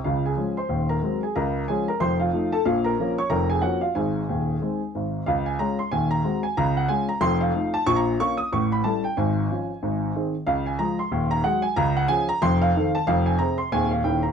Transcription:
X:1
M:4/4
L:1/16
Q:"Swing" 1/4=184
K:Db
V:1 name="Grand piano"
[Ff]2 [Aa]4 [cc']4 [Bb]4 [Aa]2 | [Bb]4 [Aa]2 [Bb]2 [cc']2 [Ff]4 [=A=a]2 | [Ff]2 [Bb]4 [dd']2 [Bb]2 [Aa]2 [Gg]2 [Ff]2 | [Aa]12 z4 |
f2 a2 b2 c'2 a2 b4 a2 | b2 g2 a2 b2 c'2 f4 =a2 | d' b3 d'2 e'2 d'2 _c'2 =a2 =g2 | a12- a2 z2 |
f2 a2 b2 c'4 b2 g2 a2 | b2 g2 a2 b2 c'2 f4 =a2 | [K:Ab] f2 a2 b2 c'2 a2 f2 g2 b2 |]
V:2 name="Grand piano" clef=bass
[D,,D,]4 [F,A,D]4 [E,,,E,,]4 [G,A,C]4 | [D,,D,]4 [F,A,D]4 [F,,,F,,]4 [F,=A,E]4 | [B,,,B,,]4 [F,B,D]4 [F,,,F,,]4 [F,B,D]4 | [A,,,A,,]4 [E,,,E,,]4 [A,CE]4 [A,,,A,,]4 |
[D,,D,]4 [A,DF]4 [E,,,E,,]4 [A,CG]4 | [D,,D,]4 [A,DF]4 [F,,,F,,]4 [=A,EF]4 | [B,,,B,,]4 [B,DF]4 [=A,,,=A,,]4 [=G,=E=A]4 | [A,,,A,,]4 [F,DF]4 [A,,,A,,]4 [E,CA]4 |
[D,,D,]4 [F,A,A]4 [E,,,E,,]4 [G,A,A]4 | [D,,D,]4 [F,DA]4 [F,,,F,,]4 [E,C=A]4 | [K:Ab] [F,,,F,,]4 [C,CA]4 [E,,,E,,E,CA]4 [E,,,E,,E,D_F]4 |]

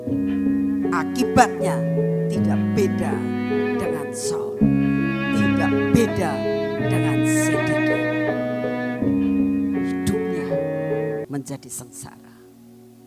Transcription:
X:1
M:3/4
L:1/8
Q:1/4=81
K:F#dor
V:1 name="Felt piano"
F,, C F A c A | G,, B, F G B G | C,, E G,, G e G | B,,, D F B d B |
F,, C F A c A |]
V:2 name="Cello" clef=bass
G,2 F,2 E,2 | F,2 B,3 z | C4 E2 | D4 B,2 |
G,2 F,2 D,2 |]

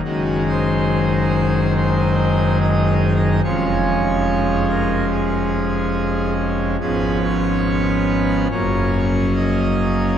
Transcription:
X:1
M:4/4
L:1/8
Q:1/4=71
K:Db
V:1 name="Pipe organ"
G c3 c2 e2 | d3 B A3 z | [K:F#] G c3 c2 d2 |]
V:2 name="Pipe organ" clef=bass
[G,,,G,,E,A,E]8 | [F,,,F,,F,A,D]8 | [K:F#] [G,,,G,,E,B,C]4 [F,,,F,,F,A,C]4 |]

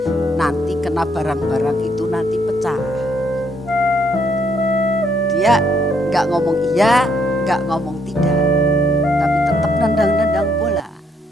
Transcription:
X:1
M:6/8
L:1/8
Q:3/8=44
K:C
V:1 name="Clarinet"
B A ^G A3 | c2 f e e d- | d c B c2 z | d2 f e e d |]
V:2 name="Harp" clef=bass
[E,,^G,DE]3 [A,,,A,CE]3 | C,,3 [G,CE]3 | [G,,,G,B,F]3 [C,,G,CE]3 | [D,,F,B,D]3 [E,,E,^G,D]3 |]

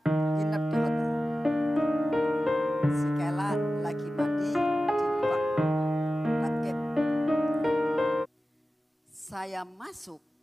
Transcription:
X:1
M:4/4
L:1/8
Q:"Swing 16ths" 1/4=87
K:Cm
V:1 name="Grand piano"
E,2 B,2 D E B c | D,2 A,2 D F A c | E,2 B,2 D E B c |]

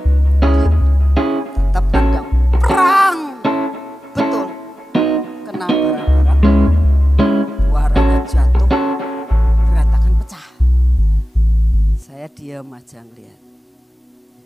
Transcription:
X:1
M:4/4
L:1/16
Q:"Swing 16ths" 1/4=80
K:C#m
V:1 name="Clean electric guitar"
z2 [CEG] z3 [CEG] z3 [CFA] z3 [CFA] z | z2 [CEA] z3 [CEA] z3 [B,DF] z3 [B,DF] z | z2 [G,CE] z3 [G,CE] z3 [CFA] z3 [CFA] z | z16 |]
V:2 name="Sub bass" clef=bass
C,,3 D,, C,,2 z2 F,,,2 A,,, z B,,,2 z2 | z16 | C,,3 D,, C,,2 z2 F,,,2 A,,, z B,,,2 z2 | z A,,, A,,,4 z2 B,,,2 G,,, z A,,,2 G,,, z |]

